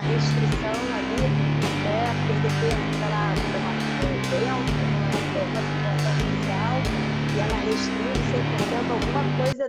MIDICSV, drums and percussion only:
0, 0, Header, 1, 2, 480
1, 0, Start_track
1, 0, Key_signature, -1, "minor"
1, 0, Tempo, 872093
1, 1857, Time_signature, 4, 2, 24, 8
1, 5243, End_track
2, 0, Start_track
2, 0, Title_t, "Drums"
2, 169, Note_on_c, 9, 51, 62
2, 224, Note_off_c, 9, 51, 0
2, 287, Note_on_c, 9, 36, 112
2, 342, Note_off_c, 9, 36, 0
2, 407, Note_on_c, 9, 51, 88
2, 462, Note_off_c, 9, 51, 0
2, 647, Note_on_c, 9, 51, 69
2, 648, Note_on_c, 9, 36, 101
2, 702, Note_off_c, 9, 51, 0
2, 704, Note_off_c, 9, 36, 0
2, 890, Note_on_c, 9, 51, 92
2, 899, Note_on_c, 9, 38, 118
2, 945, Note_off_c, 9, 51, 0
2, 954, Note_off_c, 9, 38, 0
2, 1132, Note_on_c, 9, 51, 65
2, 1187, Note_off_c, 9, 51, 0
2, 1372, Note_on_c, 9, 51, 87
2, 1427, Note_off_c, 9, 51, 0
2, 1492, Note_on_c, 9, 36, 112
2, 1547, Note_off_c, 9, 36, 0
2, 1611, Note_on_c, 9, 51, 72
2, 1666, Note_off_c, 9, 51, 0
2, 1852, Note_on_c, 9, 36, 108
2, 1857, Note_on_c, 9, 51, 98
2, 1907, Note_off_c, 9, 36, 0
2, 1912, Note_off_c, 9, 51, 0
2, 2092, Note_on_c, 9, 51, 70
2, 2147, Note_off_c, 9, 51, 0
2, 2213, Note_on_c, 9, 36, 107
2, 2268, Note_off_c, 9, 36, 0
2, 2332, Note_on_c, 9, 51, 98
2, 2387, Note_off_c, 9, 51, 0
2, 2573, Note_on_c, 9, 36, 105
2, 2579, Note_on_c, 9, 51, 75
2, 2628, Note_off_c, 9, 36, 0
2, 2634, Note_off_c, 9, 51, 0
2, 2819, Note_on_c, 9, 51, 94
2, 2827, Note_on_c, 9, 38, 115
2, 2874, Note_off_c, 9, 51, 0
2, 2882, Note_off_c, 9, 38, 0
2, 3054, Note_on_c, 9, 51, 68
2, 3109, Note_off_c, 9, 51, 0
2, 3295, Note_on_c, 9, 51, 97
2, 3350, Note_off_c, 9, 51, 0
2, 3411, Note_on_c, 9, 36, 108
2, 3466, Note_off_c, 9, 36, 0
2, 3537, Note_on_c, 9, 51, 70
2, 3592, Note_off_c, 9, 51, 0
2, 3770, Note_on_c, 9, 36, 106
2, 3772, Note_on_c, 9, 51, 93
2, 3825, Note_off_c, 9, 36, 0
2, 3827, Note_off_c, 9, 51, 0
2, 4010, Note_on_c, 9, 51, 61
2, 4065, Note_off_c, 9, 51, 0
2, 4128, Note_on_c, 9, 36, 106
2, 4183, Note_off_c, 9, 36, 0
2, 4246, Note_on_c, 9, 51, 86
2, 4301, Note_off_c, 9, 51, 0
2, 4486, Note_on_c, 9, 36, 105
2, 4486, Note_on_c, 9, 51, 70
2, 4542, Note_off_c, 9, 36, 0
2, 4542, Note_off_c, 9, 51, 0
2, 4724, Note_on_c, 9, 51, 90
2, 4732, Note_on_c, 9, 38, 115
2, 4779, Note_off_c, 9, 51, 0
2, 4787, Note_off_c, 9, 38, 0
2, 4965, Note_on_c, 9, 36, 98
2, 4965, Note_on_c, 9, 51, 65
2, 5020, Note_off_c, 9, 36, 0
2, 5020, Note_off_c, 9, 51, 0
2, 5205, Note_on_c, 9, 51, 91
2, 5243, Note_off_c, 9, 51, 0
2, 5243, End_track
0, 0, End_of_file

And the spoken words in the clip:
restrição ali, quer perder peso, sei lá, para um evento, para uma, alguma situação social, e ela restringe 100%, alguma coisa